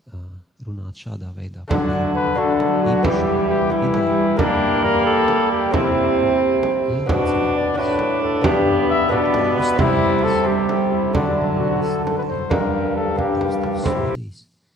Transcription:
1.68 bassoon D3, lute D3 A3 D4 F#4, viola F#3, cornet D4, frame drum
2.15 cornet B4
2.35 viola F#3, lute A3 D4 F#4, cornet A4
2.60 frame drum
2.83 cornet F#4
3.03 bassoon E3, lute E3 B3 G4, viola G3, cornet G4, frame drum
3.49 cornet G4
3.70 viola G3, lute B3 G4, cornet E4
3.94 frame drum
4.06 viola G3
4.37 bassoon G3, lute G3 A#3 G4, viola A#3, cornet D4, frame drum
4.84 cornet A#4
5.06 cornet A4
5.28 frame drum
5.51 cornet G4
5.71 bassoon C3, lute C3 C4 E4, viola C4, cornet E4, frame drum
6.63 frame drum
7.06 bassoon B2, lute B2 B3 D4, frame drum
7.10 viola D4, cornet F#4
7.56 cornet D5
7.74 bassoon A2, lute A2 B3 D4, viola D4, cornet B4
7.99 frame drum
8.22 cornet A4
8.41 bassoon G2, lute G2 B3 D4 G4, cornet G4, frame drum
8.45 viola B3
8.89 cornet E5
9.09 bassoon B2, lute B2 B3 D4 G4, cornet D5
9.13 viola B3
9.34 frame drum
9.56 cornet B4
9.76 lute C3 C4 G4, bassoon C3, frame drum
9.80 viola G3, cornet E4
10.24 cornet A4
10.44 viola G3, lute C4 G4, cornet G4
10.69 frame drum
10.92 cornet E4
11.13 bassoon D3, lute D3 A3 D4, viola F#3, cornet D4, frame drum
11.59 cornet F#4
11.82 cornet A4
12.05 cornet A4, frame drum
12.18 cornet B4
12.28 cornet C5
12.50 bassoon G2, lute G2 A#3 D4, viola G3, cornet A#4, frame drum
12.96 cornet A4
13.16 viola G3, lute A#3 D4, cornet G4, frame drum
13.41 frame drum
13.64 cornet D4, frame drum
13.83 lute C3 C4 E4, bassoon C3, viola G3, cornet E4, frame drum

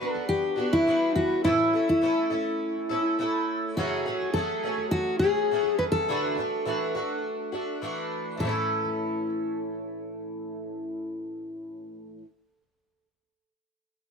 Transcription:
Already playing: steel-string acoustic guitar B4
0.00 twelve-string acoustic guitar B3 D4 F#4
0.13 steel-string acoustic guitar A4
0.29 steel-string acoustic guitar G4
0.56 twelve-string acoustic guitar B3 D4 F#4
0.73 steel-string acoustic guitar E4
0.86 twelve-string acoustic guitar G3 B3 D4 F#4
1.15 steel-string acoustic guitar F#4
1.44 twelve-string acoustic guitar A2 E3 A3 C#4 E4 A4, steel-string acoustic guitar E4
1.73 twelve-string acoustic guitar A3 C#4 E4 A4
1.89 steel-string acoustic guitar E4
2.01 twelve-string acoustic guitar A3 C#4 E4 A4
2.30 twelve-string acoustic guitar A3 C#4 E4 A4
2.89 twelve-string acoustic guitar A3 C#4 E4 A4
3.19 twelve-string acoustic guitar A3 C#4 E4 A4
3.77 twelve-string acoustic guitar F#2 C#3 F#3 A3 C#4 G#4, steel-string acoustic guitar F#4
4.06 twelve-string acoustic guitar F#3 A3 C#4 G#4
4.34 twelve-string acoustic guitar F#3 A3 C#4 G#4, steel-string acoustic guitar A4
4.63 twelve-string acoustic guitar F#3 A3 C#4 G#4
4.91 steel-string acoustic guitar F#4
5.19 twelve-string acoustic guitar C#4 G#4, steel-string acoustic guitar G#4
5.23 twelve-string acoustic guitar F#3 A3
5.51 twelve-string acoustic guitar F#3 A3 C#4 G#4
5.79 steel-string acoustic guitar B4
5.92 steel-string acoustic guitar A4
6.08 twelve-string acoustic guitar D3 E3 A3 D4 F#4
6.37 twelve-string acoustic guitar A3 D4 F#4
6.65 twelve-string acoustic guitar E3 A3 D4 F#4
6.95 twelve-string acoustic guitar A3 D4 F#4
7.52 twelve-string acoustic guitar A3 D4 F#4
7.82 twelve-string acoustic guitar E3 A3 D4 F#4
8.37 twelve-string acoustic guitar A2 E3, steel-string acoustic guitar A4
8.43 twelve-string acoustic guitar A3 C#4 E4
8.49 twelve-string acoustic guitar A4

